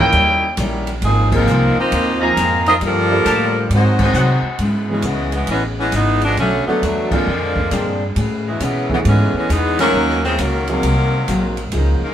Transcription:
Already playing: upright bass G#1, trombone section C#3 F3 A#3, grand piano E3 A#3 C#4 A#4, saxophone section G#3 C#4 F4 A#4, trumpet section E4 C#5 D#5 G5
0.00 grand piano D#4
0.12 upright bass D#2, steel-string acoustic guitar D#3 G3 C#4, kick, ride
0.17 steel-string acoustic guitar E4
0.57 upright bass A#1, steel-string acoustic guitar D#3 G3 C#4 E4, kick, hi-hat pedal, ride
0.87 ride
1.01 upright bass G#1, steel-string acoustic guitar G#2 F3, trombone section D#3 F3 G#3, saxophone section F3 C4 D#4 G#4, kick, ride
1.06 steel-string acoustic guitar A#3 C4
1.31 trombone section D#3 F3 A#3, grand piano F3 A#3 C4 D#4 G#4, kick, crash
1.36 saxophone section F3 C4 D#4 A#4
1.46 upright bass C2, steel-string acoustic guitar G#2 F3, hi-hat pedal
1.50 steel-string acoustic guitar A#3 C4
1.76 trombone section D#3 F3 C4, saxophone section F4, muted upright bass stroke
1.80 saxophone section A#3 D#4 C5
1.92 upright bass D#2, steel-string acoustic guitar G#2 F3 A#3 C4, kick, ride
2.20 grand piano F3 A#3 C4 D#4 F4, trumpet section G#4 C5 F5 A#5
2.36 upright bass F2, steel-string acoustic guitar G#2 F3 A#3 C4, kick, hi-hat pedal, ride
2.66 trombone section F3 C4 D#4, saxophone section C4 F4 A#4 D#5, ride
2.81 upright bass G2, trombone section D3 F3 G3, saxophone section F3 A4 A#4, steel-string acoustic guitar G3 A#3 F4 A4, kick, ride
2.85 saxophone section D4
3.11 grand piano G3 A#3 D4 F4 A4
3.24 upright bass A2, steel-string acoustic guitar G3 A#3, trumpet section G4 A#4 F5 A5, kick, hi-hat pedal, ride
3.28 steel-string acoustic guitar F4 A4
3.70 upright bass G#2, steel-string acoustic guitar G#2 F#3 C4, trombone section D#3 F#3 C4, kick, ride
3.74 saxophone section G#3 D#4 F#4 C5, steel-string acoustic guitar D#4
3.99 trombone section D#3 C4, kick, crash
4.03 trombone section F#3, saxophone section G#3 D#4 F#4 C5
4.13 steel-string acoustic guitar G#2 F#3 C4, upright bass C3, trumpet section F#4 C5 D#5 F#5, hi-hat pedal
4.17 steel-string acoustic guitar D#4
4.42 muted upright bass stroke
4.59 upright bass G#2, steel-string acoustic guitar C#3 G#3, kick, ride
4.63 steel-string acoustic guitar B3 E4
4.89 saxophone section B2 C#3 E3 G#3, grand piano E3 G#3 B3 C#4 G#4
5.02 upright bass C#2, steel-string acoustic guitar C#3 G#3, saxophone section C#3 E3 G#3 B3, kick, hi-hat pedal, ride
5.07 steel-string acoustic guitar B3 E4
5.32 saxophone section C#3 E3 G#3 B3, ride
5.47 upright bass A1, steel-string acoustic guitar C#3, saxophone section E3 G#3 B3 C#4, kick, ride
5.51 steel-string acoustic guitar G#3 B3 E4
5.79 saxophone section E3 G#3 B3 C#4
5.92 upright bass G#1, steel-string acoustic guitar C#3 G#3 B3, saxophone section E3, kick, hi-hat pedal, ride
5.96 saxophone section G#3 B3 D#4, steel-string acoustic guitar E4
6.21 saxophone section F3 G#3 B3 D4, ride
6.37 upright bass B1, steel-string acoustic guitar B2 F#3 A3 D4, saxophone section D3 F#3 A3 C#4, kick, ride
6.66 saxophone section D3 F#3 A3 B3, grand piano F#3 A3 B3 D4 A4, muted upright bass stroke
6.82 upright bass E2, steel-string acoustic guitar B2 F#3 A3 D4, saxophone section B2 D3 F#3 A3, kick, hi-hat pedal, ride
7.11 saxophone section D3 F3 G#3 A#3, grand piano F3 A#3 C4 D4 G#4, kick, crash
7.26 upright bass F2, steel-string acoustic guitar A#2 G#3 C4 D4
7.56 kick
7.71 upright bass G2, steel-string acoustic guitar A#2 G#3 C4 D4, kick, hi-hat pedal, ride
8.15 upright bass A2, steel-string acoustic guitar A3 C#4 G#4 B4, kick, ride
8.48 saxophone section B2 C#3 E3 G#3
8.60 upright bass B2, saxophone section E3 G#3 B3, steel-string acoustic guitar A3 C#4 G#4 B4, kick, hi-hat pedal, ride
8.64 saxophone section C#3
8.90 saxophone section C#3 E3 G#3 B3, grand piano E3 A3 B3 C#4 G#4, kick
9.03 upright bass G#2, steel-string acoustic guitar A3 C#4 G#4 B4, ride
9.08 saxophone section E3 G#3 B3 C#4
9.33 muted upright bass stroke
9.38 saxophone section E3 G#3 B3 C#4
9.49 upright bass E2, saxophone section E3 G#3 B3 D#4, steel-string acoustic guitar A3 C#4 G#4 B4, hi-hat pedal, ride
9.79 saxophone section D#3 F#3 A#3 C#4, snare, ride
9.93 upright bass D#2, steel-string acoustic guitar D#3 A#3 C#4 F#4, grand piano F#3 A#3 C#4 D#4 A#4
10.09 snare
10.23 saxophone section C#3 F3 G#3 C4, snare
10.38 upright bass C#2, saxophone section C#3 D#3 F#3 A#3, steel-string acoustic guitar D#3 A#3 C#4 F#4, kick, hi-hat pedal, ride
10.68 saxophone section C3 D#3 F#3 A#3, grand piano F#3 A#3 C4 D#4 G#4, ride
10.82 upright bass C2, steel-string acoustic guitar G#2 F#3 A#3 C4, kick, ride
11.28 upright bass A#1, steel-string acoustic guitar G#2 F#3 A#3 C4, kick, hi-hat pedal, ride
11.57 ride
11.72 upright bass C#2, steel-string acoustic guitar C#3 F3 A#3, grand piano F3 A#3 C#4 D#4 G#4, kick, ride
11.76 steel-string acoustic guitar D#4
12.01 saxophone section D#3 F3 G#3 A#3, muted upright bass stroke

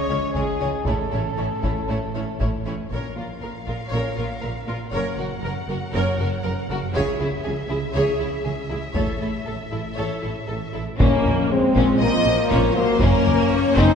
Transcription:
Already playing: french horn section G#3 C#4, trumpet C#5, violin section C#5
0.09 double bass section C#2, cello section C#3, viola section G#3 C#4, violin section C#4 C#5
0.33 double bass section C#2, cello section C#3, viola section G#3 C#4, violin section C#4 G#4 C#5, trumpet G#4, taiko
0.60 double bass section C#2, cello section C#3, viola section G#3 C#4, violin section C#4 C#5
0.85 double bass section A1, cello section A2, french horn section A3 C#4, viola section A3 C#4, violin section E4 A4 C#5, trumpet A4, taiko
1.12 double bass section A1, cello section A2, viola section A3 C#4, violin section E4 C#5
1.37 double bass section A1, cello section A2, viola section A3 C#4, violin section E4 C#5
1.63 double bass section A1, cello section A2, viola section A3 C#4, violin section E4 C#5, taiko
1.89 double bass section A1, cello section A2, viola section A3 C#4, violin section E4 C#5
2.14 double bass section A1, cello section A2, viola section A3 C#4, violin section E4 C#5
2.39 double bass section A1, cello section A2, viola section A3 C#4, violin section E4 C#5, taiko
2.65 double bass section A1, cello section A2, viola section A3 C#4, violin section E4 C#5
2.90 double bass section A#1, timpani A#2, cello section A#2, french horn section A#3 C#4, viola section A#4, violin section C#5 F5, taiko
3.16 double bass section A#1, cello section A#2, violin section F4, viola section A#4
3.41 double bass section A#1, cello section A#2, violin section A#4, viola section A#4
3.66 double bass section A#1, cello section A#2, violin section F4, viola section A#4, taiko
3.91 double bass section A#1, cello section A#2, french horn section A#3 C#4, viola section A#4, violin section C#5
4.16 double bass section A#1, cello section A#2, violin section F4, viola section A#4
4.41 double bass section A#1, cello section A#2, violin section A#4, viola section A#4
4.67 double bass section A#1, cello section A#2, violin section F4, viola section A#4
4.92 double bass section F#1, cello section F#2, french horn section A#3 C#4, viola section A#4, violin section C#5 F#5
5.18 double bass section F#1, cello section F#2, violin section F#4, viola section A#4
5.42 double bass section F#1, cello section F#2, viola section A#4, violin section A#4
5.68 double bass section F#1, cello section F#2, violin section F#4, viola section A#4
5.93 double bass section F#1, cello section F#2, french horn section A#3 C#4, viola section A#4, violin section C#5
6.19 double bass section F#1, cello section F#2, violin section F#4, viola section A#4
6.44 double bass section F#1, cello section F#2, viola section A#4, violin section A#4
6.70 double bass section F#1, cello section F#2, violin section F#4, viola section A#4
6.93 double bass section C#2, cello section C#3, french horn section C#4 E4, viola section G#4, violin section C#5 E5, taiko
7.19 double bass section C#2, cello section C#3, violin section E4, viola section G#4
7.44 double bass section C#2, cello section C#3, viola section G#4, violin section G#4
7.69 double bass section C#2, cello section C#3, violin section E4, viola section G#4
7.93 double bass section C#2, cello section C#3, french horn section C#4 E4, viola section G#4, violin section C#5
8.19 double bass section C#2, cello section C#3, violin section E4, viola section G#4
8.45 double bass section C#2, cello section C#3, violin section G#4, viola section G#4
8.69 double bass section C#2, cello section C#3, violin section E4, viola section G#4
8.95 double bass section A1, cello section A2, french horn section C#4 E4, viola section A4, violin section C#5, taiko
9.20 double bass section A1, cello section A2, violin section E4, viola section A4
9.46 double bass section A1, cello section A2, viola section A4, violin section A4
9.71 double bass section A1, cello section A2, violin section E4, viola section A4
9.96 double bass section A1, cello section A2, french horn section C#4 E4, viola section A4, violin section C#5
10.22 double bass section A1, cello section A2, violin section E4, viola section A4
10.47 double bass section A1, cello section A2, violin section A4, viola section A4
10.73 double bass section A1, cello section A2, violin section E4, viola section A4
10.99 double bass section A#1, timpani A#2, cello section A#2, viola section A#3, french horn section C#4, violin section C#4, taiko
11.25 double bass section A#1, cello section A#2, violin section A#4, taiko low-mid
11.50 viola section G#3, french horn section C4
11.75 double bass section A#1, cello section A#2, violin section C#4, taiko
12.00 double bass section A#1, cello section A#2, viola section F3, french horn section A#3, violin section A#4 D#5
12.26 double bass section A#1, cello section A#2, violin section F4
12.50 double bass section A#1, cello section A#2, violin section C#4 C#5, taiko
12.75 double bass section A#1, cello section A#2, viola section F#3, french horn section A#3, violin section A#4 C5
13.00 double bass section F#1, cello section F#2, viola section A#3, violin section C#4 A#4, french horn section C#4, taiko
13.26 double bass section F#1, cello section F#2, violin section A#4, taiko low-mid
13.51 violin section C#5
13.75 double bass section F#1, cello section F#2, viola section C4, violin section C#4 C5, french horn section D#4, taiko

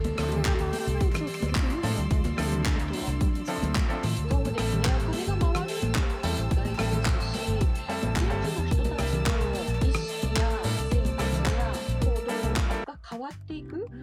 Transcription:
Already playing: fingered electric bass D2, soft synth lead A4, violin section D5 C6 E6
0.04 closed hi-hat, high conga
0.17 fingered electric bass D2, grand piano F3 C4 D4 E4 A4, cross-stick, open hi-hat
0.32 closed hi-hat, low conga
0.45 soft synth lead A4, kick, clap, closed hi-hat
0.59 fingered electric bass D2, closed hi-hat
0.73 open hi-hat, high conga
0.87 fingered electric bass C2, closed hi-hat
1.01 soft synth lead G4, kick, closed hi-hat
1.14 cross-stick, closed hi-hat, low conga
1.27 open hi-hat
1.42 fingered electric bass D2, closed hi-hat, high conga
1.55 soft synth lead F4, kick, clap, closed hi-hat
1.70 closed hi-hat
1.83 fingered electric bass A2, grand piano F3 C4 D4 E4 A4, open hi-hat
1.97 fingered electric bass D2, closed hi-hat
2.11 fingered electric bass D2, soft synth lead F4, kick, closed hi-hat
2.24 closed hi-hat, high conga
2.37 fingered electric bass D2, grand piano F3 C4 D4 E4 A4, soft synth lead D4, cross-stick, open hi-hat
2.52 closed hi-hat, low conga
2.66 kick, clap, closed hi-hat
2.79 fingered electric bass D2, closed hi-hat
2.93 open hi-hat, high conga
3.07 fingered electric bass C2, closed hi-hat
3.21 kick, closed hi-hat
3.35 closed hi-hat
3.47 grand piano F3 C4 D4 E4 A4, open hi-hat
3.62 fingered electric bass D2, closed hi-hat, high conga
3.76 soft synth lead F4, kick, clap, closed hi-hat
3.89 grand piano F3 C4 D4 E4 A4, closed hi-hat
4.03 fingered electric bass A2, open hi-hat, low conga
4.17 fingered electric bass D2, closed hi-hat
4.24 soft synth lead A#4
4.31 fingered electric bass A1, soft synth lead A4, violin section C5 G5 A5, kick, closed hi-hat
4.45 closed hi-hat, high conga
4.57 fingered electric bass A1, grand piano G3 A3 C4 E4 A4, cross-stick, open hi-hat
4.72 closed hi-hat, low conga
4.85 soft synth lead G4, kick, clap, closed hi-hat
5.00 fingered electric bass A1, closed hi-hat
5.13 open hi-hat, high conga
5.27 fingered electric bass G1, closed hi-hat
5.41 soft synth lead G4, kick, closed hi-hat
5.55 cross-stick, closed hi-hat, low conga
5.68 soft synth lead A4, open hi-hat
5.82 fingered electric bass A1, closed hi-hat, high conga
5.95 soft synth lead G4, kick, clap, closed hi-hat
6.10 closed hi-hat
6.23 fingered electric bass E2, grand piano G3 A3 C4 E4 A4, soft synth lead E4, open hi-hat
6.37 fingered electric bass A1, closed hi-hat
6.51 fingered electric bass A1, kick, closed hi-hat
6.65 closed hi-hat, high conga
6.78 fingered electric bass A1, grand piano G3 A3 C4 E4 A4, cross-stick, open hi-hat
6.92 closed hi-hat, low conga
7.06 kick, clap, closed hi-hat
7.20 fingered electric bass A1, closed hi-hat
7.34 open hi-hat, high conga
7.47 fingered electric bass G1, closed hi-hat
7.61 kick, closed hi-hat
7.75 closed hi-hat
7.88 grand piano G3 A3 C4 E4 A4, open hi-hat
8.02 fingered electric bass A1, closed hi-hat, high conga
8.16 fingered electric bass A2, soft synth lead G4, kick, clap, closed hi-hat
8.30 fingered electric bass G1, grand piano G3 A3 C4 E4 A4, closed hi-hat
8.44 muted fingered electric bass stroke, open hi-hat, low conga
8.57 fingered electric bass E2, closed hi-hat
8.71 fingered electric bass C2, soft synth lead A#4, violin section D5, kick, closed hi-hat, cabasa
8.84 closed hi-hat, high conga, cabasa
8.98 fingered electric bass C2, grand piano G3 A#3 D4 E4 G4, cross-stick, open hi-hat, cabasa
9.12 closed hi-hat, low conga, cabasa
9.26 soft synth lead A#4, kick, clap, closed hi-hat, cabasa
9.40 fingered electric bass C2, closed hi-hat, cabasa
9.53 open hi-hat, high conga, cabasa
9.67 fingered electric bass A#1, closed hi-hat, cabasa
9.81 soft synth lead A4, kick, closed hi-hat, cabasa
9.94 cross-stick, closed hi-hat, low conga, cabasa
10.08 open hi-hat, cabasa
10.22 fingered electric bass C2, closed hi-hat, high conga, cabasa
10.36 soft synth lead A4, kick, clap, closed hi-hat, cabasa
10.50 closed hi-hat, cabasa
10.63 fingered electric bass A2, grand piano G3 A#3 D4 E4 A4, open hi-hat, cabasa
10.77 fingered electric bass C2, closed hi-hat, cabasa
10.91 fingered electric bass C2, soft synth lead C5, kick, closed hi-hat, cabasa
11.04 closed hi-hat, high conga, cabasa
11.18 fingered electric bass C2, grand piano G3 A#3 D4 E4 A4, cross-stick, open hi-hat, cabasa
11.32 closed hi-hat, low conga, cabasa
11.40 soft synth lead D5
11.46 soft synth lead C5, kick, clap, closed hi-hat, cabasa
11.60 fingered electric bass C2, closed hi-hat, cabasa
11.74 open hi-hat, high conga, cabasa
11.88 fingered electric bass A#1, closed hi-hat, cabasa
12.01 soft synth lead A#4, kick, closed hi-hat, cabasa
12.16 closed hi-hat, cabasa
12.28 grand piano G3 A#3 D4 E4 A4, open hi-hat, cabasa
12.43 fingered electric bass C2, closed hi-hat, high conga, cabasa
12.56 soft synth lead F4, kick, clap, closed hi-hat, cabasa
12.70 grand piano G3 A#3 D4 E4 A4, closed hi-hat, cabasa

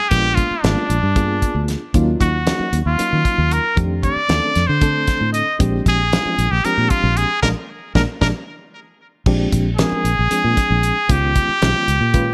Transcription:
Already playing: muted trumpet G#4
0.09 fingered electric bass A#1, reed electric piano G#3 A#3 B3 D4 F4, muted trumpet G4, kick, closed hi-hat
0.35 muted trumpet F4, kick, closed hi-hat
0.51 muted fingered electric bass stroke
0.62 fingered electric bass G#1, reed electric piano G#3 A#3 B3 D4 F4, muted trumpet D4, snare, closed hi-hat
0.90 fingered electric bass A#1, closed hi-hat
1.03 fingered electric bass G2
1.16 reed electric piano A#3 B3 D4 F4 G#4, kick, closed hi-hat
1.42 kick, closed hi-hat
1.55 fingered electric bass D2
1.68 snare, closed hi-hat
1.94 fingered electric bass D#2, reed electric piano F#3 A#3 C#4 D#4 F4, kick, closed hi-hat
2.20 fingered electric bass D#2, muted trumpet F#4, kick, closed hi-hat
2.46 reed electric piano F#3 A#3 C#4 D#4 F#4, snare, closed hi-hat
2.60 muted fingered electric bass stroke
2.73 fingered electric bass D#2, closed hi-hat
2.86 fingered electric bass D#2, muted trumpet F4
2.99 reed electric piano F#3 A#3 C#4 D#4 F4, muted fingered electric bass stroke, closed hi-hat
3.13 fingered electric bass D#3
3.25 kick, closed hi-hat
3.38 fingered electric bass D#2
3.51 muted trumpet A#4, closed hi-hat
3.76 fingered electric bass F2, reed electric piano D#3 A3 C4 D4 G4, kick, closed hi-hat
4.03 muted trumpet D5, kick, closed hi-hat
4.16 muted fingered electric bass stroke
4.29 fingered electric bass D#2, reed electric piano D#3 A3 C4 D4 A4, snare, closed hi-hat
4.55 fingered electric bass F2, snare, closed hi-hat
4.67 fingered electric bass D3, muted trumpet C5
4.81 reed electric piano D3 A3 C4 D4 A4, kick, closed hi-hat
5.07 kick, snare, closed hi-hat
5.21 fingered electric bass A2
5.33 muted trumpet D#5, closed hi-hat
5.59 fingered electric bass A#1, reed electric piano F3 G#3 C4 D4 G4, kick, closed hi-hat
5.86 fingered electric bass A#1, muted trumpet G#4, kick, closed hi-hat
6.13 reed electric piano F3 G#3 C4 D4 F4, snare, closed hi-hat
6.25 muted fingered electric bass stroke
6.38 fingered electric bass A#1, closed hi-hat
6.51 fingered electric bass A#1, muted trumpet G4
6.65 reed electric piano F3 G#3 C4 D4 G4, muted trumpet A#4, muted fingered electric bass stroke, closed hi-hat
6.78 fingered electric bass A#2
6.90 muted trumpet F4, kick, closed hi-hat
7.03 fingered electric bass A#1
7.17 muted trumpet G#4, closed hi-hat
7.42 fingered electric bass A#1, reed electric piano G#3 A#3 D4, muted trumpet A#4, kick, snare
7.95 fingered electric bass A#1, reed electric piano G#3 A#3 D4, muted trumpet A#4, kick, snare
8.21 fingered electric bass A#1, reed electric piano G#3 A#3 D4, muted trumpet A#4, kick, snare
9.26 fingered electric bass A#1, reed electric piano F3 G#3 C4 D4 G4, kick, crash
9.52 fingered electric bass A#1, kick, closed hi-hat
9.77 reed electric piano F3 G#3 C4 D4 A#4, muted trumpet G#4, snare, closed hi-hat
9.92 muted fingered electric bass stroke
10.05 fingered electric bass A#1, closed hi-hat
10.19 fingered electric bass A#1
10.31 reed electric piano F3 G#3 C4 D4 G#4, muted fingered electric bass stroke, closed hi-hat
10.44 fingered electric bass A#2
10.57 kick, snare, closed hi-hat
10.70 fingered electric bass A#1
10.83 closed hi-hat
11.09 fingered electric bass C#2, reed electric piano D#3 G#3 B3 C#4 F4, muted trumpet G4, kick, closed hi-hat
11.36 kick, closed hi-hat
11.49 muted fingered electric bass stroke
11.62 fingered electric bass B1, reed electric piano D#3 G#3 B3 C#4 F4, snare, closed hi-hat
11.88 fingered electric bass C#2, closed hi-hat
12.01 fingered electric bass A#2
12.13 reed electric piano D#3 G#3 C#4 F4 B4, kick, closed hi-hat

